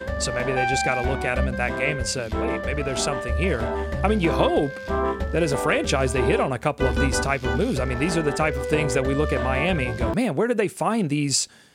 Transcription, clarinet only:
0, 0, Header, 1, 2, 480
1, 0, Start_track
1, 0, Key_signature, 1, "major"
1, 0, Tempo, 320342
1, 115, Time_signature, 4, 2, 24, 8
1, 15189, End_track
2, 0, Start_track
2, 0, Title_t, "Clarinet"
2, 0, Program_c, 0, 71
2, 111, Note_on_c, 0, 74, 100
2, 353, Note_off_c, 0, 74, 0
2, 371, Note_on_c, 0, 74, 101
2, 810, Note_off_c, 0, 74, 0
2, 843, Note_on_c, 0, 79, 108
2, 1509, Note_off_c, 0, 79, 0
2, 1552, Note_on_c, 0, 78, 94
2, 2000, Note_off_c, 0, 78, 0
2, 2043, Note_on_c, 0, 74, 100
2, 2149, Note_off_c, 0, 74, 0
2, 2279, Note_on_c, 0, 72, 86
2, 2386, Note_off_c, 0, 72, 0
2, 2512, Note_on_c, 0, 72, 93
2, 3252, Note_off_c, 0, 72, 0
2, 3705, Note_on_c, 0, 74, 99
2, 4190, Note_on_c, 0, 76, 91
2, 4213, Note_off_c, 0, 74, 0
2, 4656, Note_off_c, 0, 76, 0
2, 4665, Note_on_c, 0, 74, 100
2, 5382, Note_on_c, 0, 76, 84
2, 5404, Note_off_c, 0, 74, 0
2, 5627, Note_on_c, 0, 74, 94
2, 5649, Note_off_c, 0, 76, 0
2, 6105, Note_off_c, 0, 74, 0
2, 6114, Note_on_c, 0, 72, 81
2, 6222, Note_off_c, 0, 72, 0
2, 6343, Note_on_c, 0, 72, 87
2, 7546, Note_on_c, 0, 69, 88
2, 7568, Note_off_c, 0, 72, 0
2, 8024, Note_off_c, 0, 69, 0
2, 8033, Note_on_c, 0, 71, 99
2, 8481, Note_off_c, 0, 71, 0
2, 8514, Note_on_c, 0, 71, 88
2, 8765, Note_on_c, 0, 67, 86
2, 8787, Note_off_c, 0, 71, 0
2, 9721, Note_off_c, 0, 67, 0
2, 10188, Note_on_c, 0, 71, 90
2, 10306, Note_off_c, 0, 71, 0
2, 10438, Note_on_c, 0, 71, 101
2, 10553, Note_off_c, 0, 71, 0
2, 10676, Note_on_c, 0, 71, 91
2, 10791, Note_off_c, 0, 71, 0
2, 11151, Note_on_c, 0, 71, 81
2, 11268, Note_off_c, 0, 71, 0
2, 11647, Note_on_c, 0, 69, 93
2, 12591, Note_on_c, 0, 71, 102
2, 12614, Note_off_c, 0, 69, 0
2, 13537, Note_on_c, 0, 74, 112
2, 13559, Note_off_c, 0, 71, 0
2, 14496, Note_off_c, 0, 74, 0
2, 14504, Note_on_c, 0, 72, 98
2, 14956, Note_off_c, 0, 72, 0
2, 15189, End_track
0, 0, End_of_file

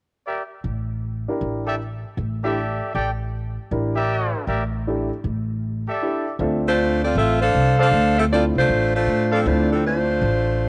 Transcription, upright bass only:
0, 0, Header, 1, 2, 480
1, 0, Start_track
1, 0, Key_signature, -1, "minor"
1, 0, Tempo, 382897
1, 332, Time_signature, 4, 2, 24, 8
1, 13388, End_track
2, 0, Start_track
2, 0, Title_t, "Upright bass"
2, 0, Program_c, 0, 32
2, 803, Note_on_c, 0, 33, 71
2, 1577, Note_off_c, 0, 33, 0
2, 1768, Note_on_c, 0, 33, 69
2, 2540, Note_off_c, 0, 33, 0
2, 2723, Note_on_c, 0, 33, 72
2, 3499, Note_off_c, 0, 33, 0
2, 3693, Note_on_c, 0, 33, 72
2, 4464, Note_off_c, 0, 33, 0
2, 4653, Note_on_c, 0, 33, 76
2, 5425, Note_off_c, 0, 33, 0
2, 5607, Note_on_c, 0, 33, 71
2, 6382, Note_off_c, 0, 33, 0
2, 6570, Note_on_c, 0, 33, 70
2, 7343, Note_off_c, 0, 33, 0
2, 8013, Note_on_c, 0, 38, 76
2, 8926, Note_off_c, 0, 38, 0
2, 8969, Note_on_c, 0, 33, 81
2, 9418, Note_off_c, 0, 33, 0
2, 9461, Note_on_c, 0, 36, 74
2, 9904, Note_off_c, 0, 36, 0
2, 9922, Note_on_c, 0, 38, 82
2, 10662, Note_off_c, 0, 38, 0
2, 10721, Note_on_c, 0, 36, 62
2, 10883, Note_off_c, 0, 36, 0
2, 10893, Note_on_c, 0, 33, 82
2, 11339, Note_off_c, 0, 33, 0
2, 11368, Note_on_c, 0, 45, 76
2, 11816, Note_off_c, 0, 45, 0
2, 11856, Note_on_c, 0, 38, 83
2, 12765, Note_off_c, 0, 38, 0
2, 12806, Note_on_c, 0, 33, 86
2, 13388, Note_off_c, 0, 33, 0
2, 13388, End_track
0, 0, End_of_file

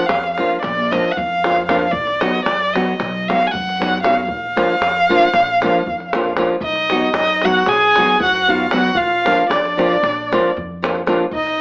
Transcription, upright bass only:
0, 0, Header, 1, 2, 480
1, 0, Start_track
1, 0, Tempo, 521739
1, 1775, Time_signature, 9, 3, 24, 8
1, 10675, End_track
2, 0, Start_track
2, 0, Title_t, "Upright bass"
2, 0, Program_c, 0, 32
2, 86, Note_on_c, 0, 41, 88
2, 386, Note_off_c, 0, 41, 0
2, 587, Note_on_c, 0, 34, 104
2, 885, Note_off_c, 0, 34, 0
2, 1084, Note_on_c, 0, 41, 87
2, 1774, Note_on_c, 0, 35, 76
2, 1788, Note_off_c, 0, 41, 0
2, 2070, Note_off_c, 0, 35, 0
2, 2264, Note_on_c, 0, 42, 80
2, 2561, Note_off_c, 0, 42, 0
2, 2759, Note_on_c, 0, 35, 91
2, 3055, Note_off_c, 0, 35, 0
2, 3252, Note_on_c, 0, 42, 87
2, 3928, Note_on_c, 0, 34, 69
2, 3942, Note_off_c, 0, 42, 0
2, 4226, Note_off_c, 0, 34, 0
2, 4423, Note_on_c, 0, 41, 74
2, 4719, Note_off_c, 0, 41, 0
2, 4909, Note_on_c, 0, 34, 94
2, 5207, Note_off_c, 0, 34, 0
2, 5392, Note_on_c, 0, 41, 73
2, 5808, Note_off_c, 0, 41, 0
2, 6076, Note_on_c, 0, 35, 72
2, 6376, Note_off_c, 0, 35, 0
2, 6567, Note_on_c, 0, 42, 69
2, 6866, Note_off_c, 0, 42, 0
2, 7054, Note_on_c, 0, 35, 86
2, 7355, Note_off_c, 0, 35, 0
2, 7546, Note_on_c, 0, 42, 84
2, 7962, Note_off_c, 0, 42, 0
2, 8241, Note_on_c, 0, 34, 67
2, 8538, Note_off_c, 0, 34, 0
2, 8738, Note_on_c, 0, 41, 86
2, 9033, Note_off_c, 0, 41, 0
2, 9227, Note_on_c, 0, 34, 93
2, 9523, Note_off_c, 0, 34, 0
2, 9721, Note_on_c, 0, 41, 80
2, 10133, Note_off_c, 0, 41, 0
2, 10408, Note_on_c, 0, 35, 74
2, 10675, Note_off_c, 0, 35, 0
2, 10675, End_track
0, 0, End_of_file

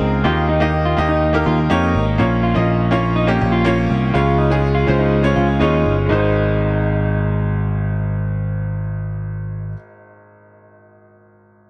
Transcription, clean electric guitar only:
0, 0, Header, 1, 2, 480
1, 0, Start_track
1, 0, Key_signature, -4, "major"
1, 0, Tempo, 487488
1, 239, Time_signature, 4, 2, 24, 8
1, 11515, End_track
2, 0, Start_track
2, 0, Title_t, "Clean electric guitar"
2, 0, Program_c, 0, 27
2, 237, Note_on_c, 0, 65, 96
2, 466, Note_off_c, 0, 65, 0
2, 480, Note_on_c, 0, 63, 70
2, 708, Note_off_c, 0, 63, 0
2, 841, Note_on_c, 0, 65, 77
2, 954, Note_off_c, 0, 65, 0
2, 1070, Note_on_c, 0, 63, 75
2, 1303, Note_off_c, 0, 63, 0
2, 1438, Note_on_c, 0, 65, 79
2, 1553, Note_off_c, 0, 65, 0
2, 1672, Note_on_c, 0, 63, 82
2, 2014, Note_off_c, 0, 63, 0
2, 2394, Note_on_c, 0, 65, 72
2, 2511, Note_off_c, 0, 65, 0
2, 3110, Note_on_c, 0, 63, 86
2, 3228, Note_off_c, 0, 63, 0
2, 3467, Note_on_c, 0, 65, 78
2, 3701, Note_off_c, 0, 65, 0
2, 4074, Note_on_c, 0, 65, 98
2, 4304, Note_off_c, 0, 65, 0
2, 4315, Note_on_c, 0, 63, 69
2, 4545, Note_off_c, 0, 63, 0
2, 4674, Note_on_c, 0, 65, 85
2, 4791, Note_off_c, 0, 65, 0
2, 4914, Note_on_c, 0, 63, 74
2, 5145, Note_off_c, 0, 63, 0
2, 5274, Note_on_c, 0, 65, 65
2, 5391, Note_off_c, 0, 65, 0
2, 5509, Note_on_c, 0, 63, 87
2, 5853, Note_off_c, 0, 63, 0
2, 5997, Note_on_c, 0, 63, 84
2, 7399, Note_off_c, 0, 63, 0
2, 11515, End_track
0, 0, End_of_file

